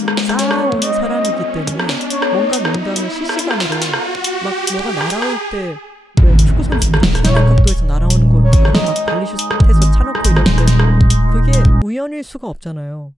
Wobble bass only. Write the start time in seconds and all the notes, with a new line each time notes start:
Already playing: G#1
0.17 D#1
1.67 G#1
2.75 G#1
3.39 G#1
3.60 D#1
5.10 G#1
6.17 G#1
6.82 G#1
7.03 D#1
8.53 G#1
9.60 G#1
10.25 G#1
10.46 D#1